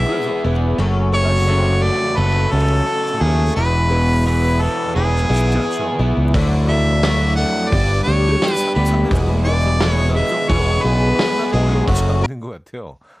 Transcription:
Already playing: overdriven electric guitar B2 E3 B3, twelve-string acoustic guitar E3 B3 E4 G#4, tonewheel organ G#3 B3 E4 G#4, harmonica E5
0.09 overdriven electric guitar G#4
0.44 fingered electric bass E1, twelve-string acoustic guitar E3 B3 E4 G#4
0.78 fingered electric bass F#1, twelve-string acoustic guitar F#2 C#3 F#3 A3 C#4 A4, tonewheel organ C#3 F#3 A3 F#4
1.12 twelve-string acoustic guitar F#2 C#3 F#3 A3 C#4 A4, harmonica C#5
1.47 twelve-string acoustic guitar F#2 C#3 F#3 A3 C#4 A4
1.82 twelve-string acoustic guitar F#3 A3 A4, harmonica D5
2.16 fingered electric bass F#1, twelve-string acoustic guitar F#3 A3 C#4 A4, harmonica B4
2.52 fingered electric bass C#2, twelve-string acoustic guitar F#3 A3 C#4 A4, harmonica A4
2.87 overdriven electric guitar A4
3.21 fingered electric bass D#2, twelve-string acoustic guitar F#3 A3 C#4, harmonica G#4
3.56 fingered electric bass E1, twelve-string acoustic guitar E2 B2 E3 B3 E4 G#4, tonewheel organ E3 B3 E4, harmonica B4
3.90 twelve-string acoustic guitar E2 B2 E3 B3 E4 G#4
4.25 twelve-string acoustic guitar E2 B2 E3 B3 E4 G#4, harmonica B4
4.61 twelve-string acoustic guitar E3 B3 E4, harmonica A4
4.95 fingered electric bass E1, twelve-string acoustic guitar E3 B3 E4 G#4, harmonica G#4
5.29 fingered electric bass B1, twelve-string acoustic guitar E3 B3 E4 G#4
5.66 overdriven electric guitar G#4
5.99 fingered electric bass B1, twelve-string acoustic guitar E3 B3 E4 G#4
6.17 fingered electric bass C#2
6.34 fingered electric bass D2, twelve-string acoustic guitar D3 F#3 A3 D4 E4, tonewheel organ F#3 A3 D4 E4, kick, open hi-hat
6.68 twelve-string acoustic guitar D3 F#3 A3 D4 E4, harmonica E5
7.03 twelve-string acoustic guitar D3 F#3 A3 D4 E4, snare, open hi-hat
7.36 twelve-string acoustic guitar A3 D4 E4, harmonica F#5
7.70 fingered electric bass G1, overdriven electric guitar G2, twelve-string acoustic guitar G3 B3 D4 G4, tonewheel organ G3, harmonica D5, kick, open hi-hat
7.74 tonewheel organ B3 D4 G4
8.04 fingered electric bass D2, twelve-string acoustic guitar G4, harmonica C#5
8.08 twelve-string acoustic guitar G3 B3 D4
8.42 overdriven electric guitar G4, snare, open hi-hat
8.54 harmonica B4
8.74 fingered electric bass D2, twelve-string acoustic guitar B3 D4 G4, harmonica B4
8.79 twelve-string acoustic guitar G3
9.09 fingered electric bass E1, twelve-string acoustic guitar E2 B2 E3 G#3 B3, tonewheel organ G#3 B3 E4 G#4, kick, open hi-hat
9.13 twelve-string acoustic guitar G#4
9.44 twelve-string acoustic guitar E2 B2 E3 G#3 B3 G#4, harmonica D5
9.80 twelve-string acoustic guitar E2 B2 E3 G#3 B3 G#4, snare, open hi-hat
9.90 harmonica C#5
10.15 twelve-string acoustic guitar E3 G#3 B3 G#4, harmonica E5
10.49 fingered electric bass E1, twelve-string acoustic guitar E3 G#3 B3 G#4, harmonica C#5, kick, open hi-hat
10.83 fingered electric bass B1, twelve-string acoustic guitar G#3 B3 G#4, harmonica B4
10.87 twelve-string acoustic guitar E3
11.19 overdriven electric guitar G#4, snare, open hi-hat
11.53 fingered electric bass B1, twelve-string acoustic guitar E3 G#3 B3 G#4, harmonica G#4
11.88 fingered electric bass F#1, twelve-string acoustic guitar F#2 C#3 F#3 A3 C#4 F#4, tonewheel organ A3 C#4 F#4 A4, kick, open hi-hat
12.21 twelve-string acoustic guitar F#2 C#3 F#3 A3 C#4 F#4

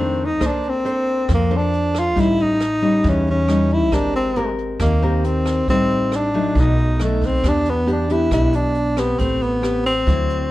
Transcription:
Already playing: nylon-string guitar F2 D#3 A3 D4, upright bass F2, tenor saxophone C4
0.25 tenor saxophone D#4
0.40 upright bass A#1, nylon-string guitar A#3 D4 A4 C5, kick, cross-stick, closed hi-hat
0.47 tenor saxophone D4
0.63 closed hi-hat
0.68 tenor saxophone C4
0.85 nylon-string guitar D4 A4 C5, closed hi-hat
1.07 closed hi-hat
1.29 upright bass F2, nylon-string guitar F3, kick, cross-stick, closed hi-hat
1.34 tenor saxophone A#3
1.50 nylon-string guitar D4 A4 C5, closed hi-hat
1.56 tenor saxophone D4
1.73 closed hi-hat
1.95 cross-stick, closed hi-hat
1.99 tenor saxophone F4
2.15 upright bass A1, nylon-string guitar A2 G3 C#4 D#4, kick, closed hi-hat
2.21 tenor saxophone E4
2.38 tenor saxophone D#4, closed hi-hat
2.60 cross-stick, closed hi-hat
2.82 nylon-string guitar G3 C#4 D#4, closed hi-hat
3.04 upright bass E2, nylon-string guitar E3, kick, closed hi-hat
3.08 tenor saxophone C#4
3.27 tenor saxophone C#4, closed hi-hat
3.48 nylon-string guitar G3 C#4 D#4, cross-stick, closed hi-hat
3.71 tenor saxophone E4, closed hi-hat
3.92 upright bass G#1, nylon-string guitar G#3 C4 G4 A#4, tenor saxophone D4, kick, cross-stick, closed hi-hat
4.14 tenor saxophone C4, closed hi-hat
4.36 nylon-string guitar C4 G4 A#4, closed hi-hat
4.58 closed hi-hat
4.80 upright bass D#2, nylon-string guitar D#3, tenor saxophone A#3, kick, cross-stick, closed hi-hat
5.02 nylon-string guitar C4 G4 A#4, closed hi-hat
5.24 tenor saxophone C4, closed hi-hat
5.46 cross-stick, closed hi-hat
5.68 upright bass A1, nylon-string guitar A2 G3 C4 D#4, tenor saxophone C4, kick, closed hi-hat
5.90 closed hi-hat
6.12 tenor saxophone D4, cross-stick, closed hi-hat
6.34 nylon-string guitar F#3 A3 D#4, closed hi-hat
6.55 upright bass B1, nylon-string guitar B2, kick, closed hi-hat
6.60 tenor saxophone D#4
6.78 closed hi-hat
6.99 nylon-string guitar F#3 A3 D#4, cross-stick, closed hi-hat
7.04 tenor saxophone A3
7.22 kick, closed hi-hat
7.26 tenor saxophone C4
7.44 upright bass E2, nylon-string guitar E3 B3 D4 G4, kick, cross-stick, closed hi-hat
7.48 tenor saxophone D4
7.66 tenor saxophone B3, closed hi-hat
7.87 nylon-string guitar B3 D4 G4, closed hi-hat
7.92 tenor saxophone D4
8.09 nylon-string guitar B3 D4 G4, tenor saxophone E4, closed hi-hat
8.31 upright bass B1, nylon-string guitar B2 B3 D4 G4, tenor saxophone E4, kick, cross-stick, closed hi-hat
8.53 tenor saxophone D4, closed hi-hat
8.75 closed hi-hat
8.97 tenor saxophone B3, nylon-string guitar C4 G4 B4, cross-stick, closed hi-hat
9.18 upright bass A1, nylon-string guitar A3, tenor saxophone C4, kick, closed hi-hat
9.41 tenor saxophone B3, closed hi-hat
9.62 nylon-string guitar C4 G4 B4, cross-stick, closed hi-hat
9.85 tenor saxophone C4, closed hi-hat
10.07 upright bass D2, nylon-string guitar D3 F#3 C4 E4, kick, closed hi-hat
10.30 closed hi-hat

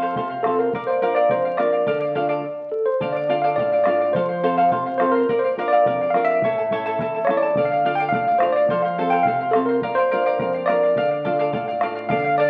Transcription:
Already playing: nylon-string guitar F3 C4 F4 A4, tine electric piano F5
0.02 charango A4 C5 F5
0.16 nylon-string guitar C3, charango A4 C5 F5, bombo low
0.30 charango C5 F5
0.43 nylon-string guitar C4 F4 A4, tine electric piano A4, charango A4 C5 F5, bombo rim
0.59 tine electric piano A#4, charango C5 F5
0.73 nylon-string guitar A#2, charango A#4 D5 F5, bombo low
0.87 tine electric piano C5, charango D5 F5
1.01 nylon-string guitar A#3 D4 F4, charango A#4 D5 F5
1.15 charango A#4 D5 F5, tine electric piano D5
1.29 nylon-string guitar F2, charango A#4 D5 F5, tine electric piano C5, bombo low
1.45 charango D5 F5
1.57 nylon-string guitar A#3 D4 F4, charango A#4 D5 F5, tine electric piano D5, bombo rim
1.72 charango D5 F5
1.86 nylon-string guitar D3, charango A4 D5 F5, bombo low
2.00 charango D5 F5
2.15 nylon-string guitar A3 D4 F4, charango A4 D5 F5, bombo low
2.29 charango A4 D5 F5
2.72 tine electric piano A4
2.86 tine electric piano C5
3.00 nylon-string guitar D3, charango A4 D5 F5, bombo low
3.12 tine electric piano D5, charango D5 F5
3.28 nylon-string guitar A3 D4 F4, charango A4 D5 F5
3.42 charango A4 D5 F5, tine electric piano F5
3.56 nylon-string guitar A2, charango A4 D5 F5, tine electric piano D5, bombo low
3.72 charango D5 F5
3.84 nylon-string guitar A3 D4 F4, charango A4 D5 F5, tine electric piano D5, bombo rim
4.00 charango D5 F5
4.13 nylon-string guitar F3, charango A4 C5 F5, tine electric piano C5, bombo low
4.29 charango C5 F5
4.43 nylon-string guitar C4 F4 A4, charango A4 C5 F5
4.58 charango A4 C5 F5
4.71 nylon-string guitar C3, charango A4 C5 F5, bombo low
4.86 charango C5 F5
4.98 nylon-string guitar C4 F4 A4, charango A4 C5 F5, tine electric piano C5, bombo rim
5.12 tine electric piano A#4, charango F5
5.16 charango C5
5.29 nylon-string guitar A#2, charango A#4 D5 F5, bombo low
5.39 tine electric piano C5
5.44 charango D5 F5
5.57 nylon-string guitar A#3 D4 F4, charango A#4 D5 F5
5.68 tine electric piano D5
5.73 charango A#4 D5 F5
5.86 nylon-string guitar F2, charango A#4 D5 F5, bombo low
6.01 charango D5 F5
6.10 nylon-string guitar A#3 D4, tine electric piano F5, bombo rim
6.14 nylon-string guitar F4, charango A#4 D5 F5
6.25 tine electric piano E5
6.30 charango D5 F5
6.42 nylon-string guitar A2, charango E4 A4 C#5 E5 A5, bombo low
6.58 charango E4 A4 A5
6.70 nylon-string guitar A3 C#4 E4, charango E4 A4 C#5 E5 A5, bombo low
6.86 charango E4 A4 C#5 E5 A5
6.99 nylon-string guitar E2, charango E4 A4 E5 A5, bombo low
7.15 charango E4 A4 A5
7.25 nylon-string guitar A3 C#4 E4, tine electric piano C#5, bombo rim
7.29 charango E4 A4 E5 A5
7.37 tine electric piano D5
7.42 charango E4 A4 A5
7.55 nylon-string guitar D3, charango A4 D5 F5, bombo low
7.65 tine electric piano F5
7.72 charango D5 F5
7.84 nylon-string guitar A3 D4 F4, charango A4 D5 F5
7.95 tine electric piano G5
8.00 charango A4 D5 F5
8.09 nylon-string guitar A2, tine electric piano F5, bombo low
8.13 charango A4 D5 F5
8.27 charango D5 F5
8.38 nylon-string guitar A3 D4 F4, charango A4 D5, tine electric piano C5, bombo rim
8.43 charango F5
8.52 tine electric piano D5, charango F5
8.57 charango D5
8.68 nylon-string guitar F3, charango A4 C5 F5, bombo low
8.82 charango C5 F5, tine electric piano F5
8.98 nylon-string guitar C4 F4 A4, charango A4 C5 F5
9.10 charango A4 C5 F5, tine electric piano G5
9.23 nylon-string guitar C3, charango A4, tine electric piano F5, bombo low
9.28 charango C5 F5
9.40 charango C5 F5
9.51 nylon-string guitar C4, tine electric piano A4, charango A4 C5, bombo rim
9.55 nylon-string guitar F4 A4, charango F5
9.66 tine electric piano A#4, charango F5
9.70 charango C5
9.81 nylon-string guitar A#2, charango A#4 D5 F5, bombo low
9.95 tine electric piano C5, charango F5
9.99 charango D5
10.11 nylon-string guitar A#3 D4 F4, charango A#4 D5 F5
10.26 charango A#4 D5 F5
10.39 nylon-string guitar F2, charango A#4 D5 F5, bombo low
10.54 charango D5 F5
10.66 nylon-string guitar A#3 D4 F4, charango A#4 D5 F5, tine electric piano D5, bombo rim
10.83 charango D5 F5
10.96 nylon-string guitar D3, charango A4 D5 F5, bombo low
11.11 charango D5 F5
11.25 nylon-string guitar A3 D4 F4, charango A4 D5 F5, bombo low
11.39 charango A4 D5 F5
11.53 nylon-string guitar A2, charango A4 D5 F5, bombo low
11.68 charango D5 F5
11.81 nylon-string guitar A3 D4 F4, charango A4 D5 F5, bombo rim
11.95 charango D5 F5
12.09 nylon-string guitar D3, charango A4 D5 F5, tine electric piano F5, quena F5, bombo low
12.24 charango D5 F5
12.38 charango A4 D5 F5, tine electric piano D5, quena D5

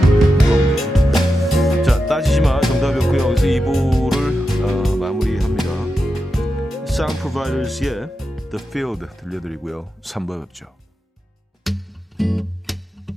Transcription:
Already playing: ambient pad D#3 G#3 C4 F#4, steel-string acoustic guitar F#3 C4 D#4
0.02 picked electric bass G#1, soft synth lead G#4, mid tom
0.21 picked electric bass F#1, floor tom
0.40 picked electric bass C#2, steel-string acoustic guitar C#3 G#3 A#3 F4, soft synth lead A#4, kick, crash
0.77 soft synth lead C#5, closed hi-hat
0.95 picked electric bass C#2, kick, closed hi-hat
1.14 picked electric bass F2, soft synth lead C#5, snare, closed hi-hat
1.50 picked electric bass D#2, steel-string acoustic guitar C#3 G#3 A#3 F4, closed hi-hat
1.70 steel-string acoustic guitar G#3 A#3 F4, closed hi-hat
1.88 soft synth lead D#5, kick, closed hi-hat
2.07 closed hi-hat
2.25 picked electric bass C#2, steel-string acoustic guitar C#3 G#3 A#3 F4, soft synth lead C#5, closed hi-hat
2.44 kick, closed hi-hat
2.61 picked electric bass A#1, steel-string acoustic guitar C#3 G#3 A#3 F4, snare, closed hi-hat
2.99 picked electric bass F1, steel-string acoustic guitar C#3 G#3 A#3 F4, soft synth lead C5, closed hi-hat
3.19 closed hi-hat
3.37 picked electric bass F#1, steel-string acoustic guitar F#3 A#3 C#4, soft synth lead A#4, kick, closed hi-hat
3.74 picked electric bass F#1, closed hi-hat
3.92 kick, closed hi-hat
4.11 picked electric bass A#1, soft synth lead F#4, snare, closed hi-hat
4.47 picked electric bass G#1, steel-string acoustic guitar F#3 A#3 C#4 F4, snare, closed hi-hat
4.67 steel-string acoustic guitar A#3 C#4, closed hi-hat
4.85 kick, closed hi-hat
5.21 picked electric bass F#1, steel-string acoustic guitar F#3 A#3, kick, closed hi-hat
5.26 steel-string acoustic guitar C#4
5.40 kick, closed hi-hat
5.59 picked electric bass F1, steel-string acoustic guitar F#3 A#3 C#4, snare, closed hi-hat
5.96 picked electric bass F#1, steel-string acoustic guitar F#3 A#3 C#4 F4, soft synth lead G#4, kick, closed hi-hat
6.15 closed hi-hat
6.33 picked electric bass C#2, steel-string acoustic guitar C#3 G#3 A#3 F4, soft synth lead A#4, kick, closed hi-hat
6.71 soft synth lead C#5, closed hi-hat
6.89 picked electric bass C#2, kick, closed hi-hat
7.07 picked electric bass F2, snare, closed hi-hat
7.45 picked electric bass D#2, steel-string acoustic guitar C#3 G#3 A#3 F4, soft synth lead C#5, closed hi-hat
7.63 steel-string acoustic guitar G#3 A#3 F4, closed hi-hat
7.82 kick, closed hi-hat
8.19 picked electric bass C#2, steel-string acoustic guitar C#3 G#3 A#3 F4, soft synth lead A#4, closed hi-hat
8.38 kick, closed hi-hat
8.55 picked electric bass A#1, steel-string acoustic guitar C#3 G#3 A#3 F4, snare, closed hi-hat
8.92 picked electric bass G#1, steel-string acoustic guitar G#2 F#3 C4 D#4, soft synth lead C5, kick, closed hi-hat
9.12 closed hi-hat
9.30 picked electric bass G#1, steel-string acoustic guitar G#2 F#3 C4 D#4, closed hi-hat
9.50 closed hi-hat
9.68 closed hi-hat
9.86 picked electric bass G#1, kick, closed hi-hat
10.05 picked electric bass F#1, snare, closed hi-hat
10.41 picked electric bass C2, steel-string acoustic guitar G#2 F#3 C4 D#4, closed hi-hat
10.60 steel-string acoustic guitar F#3 C4 D#4, closed hi-hat
10.79 kick, closed hi-hat
11.16 picked electric bass G#1, steel-string acoustic guitar G#2 F#3 C4 D#4, kick, closed hi-hat
11.36 closed hi-hat
11.53 picked electric bass A#1, steel-string acoustic guitar G#2 F#3 C4 D#4, snare, closed hi-hat
11.91 picked electric bass C2, steel-string acoustic guitar G#2 F#3 C4 D#4, kick, closed hi-hat
12.10 closed hi-hat

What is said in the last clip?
뭐가 문제지? 자, 따지지 마. 정답이었고요. 여기서 2부를 어, 마무리합니다. Sound Providers의 The Field 들려드리고요. 3부에 뵙죠.